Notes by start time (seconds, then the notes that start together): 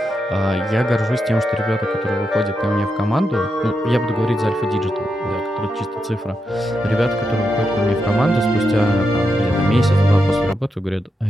Already playing: A#2 D#5 G5
0.10 A#4 D5
0.35 A2
0.58 A4 C5
0.83 A#4 D5
1.08 C5 D#5 F#5
1.33 A#4 D5
1.57 A4 C5
1.81 G2 G4 A#4 G5
2.05 A4 C5
2.31 A#4 D5
2.56 D#3 G4 C5 C6
3.32 D#3 G4 A#4 C#6
3.59 F4 A4
3.72 A#5
3.84 D#4 G4
4.10 D3 D4 F#4 A5
4.36 F#4 A4
4.62 D4 F#4
4.88 G3 D4 G4 A#5
5.69 A#3
5.95 A3
6.21 G3
6.47 A#1 A#2 F3 A#3 A#4 D5 F5
6.73 D4 A#4 D5
6.87 D#4 D#5
6.99 F4 F5
7.24 A#1 A#2 D3 F4 F5 G5
7.50 A#4 D5
7.63 A#4 A#5
7.75 G4 G5
8.00 A1 A2 F3 F4 C5 F5
8.26 C5 F5
8.51 D#4 D#5
8.75 A#1 A#2 F3 D4 A#4 D5 F5
9.00 A#4 D5 F5
9.24 C5
9.49 G1 G2 G3 A#3 G4 A#4 D5 F5
9.75 A#3 A#4 D5 F5
9.88 C4 C5
9.99 D4 D5
10.24 G1 G2 D4 D5
10.49 A#4 D5 F5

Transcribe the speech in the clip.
а, я горжусь тем, что ребята, которые выходят ко мне в команду, ну, я буду говорить за Альфа Digital, вот, Да. который чисто цифра, ребята, которые выходят ко мне в команду спустя там где-то месяц-два после работы, говорят, а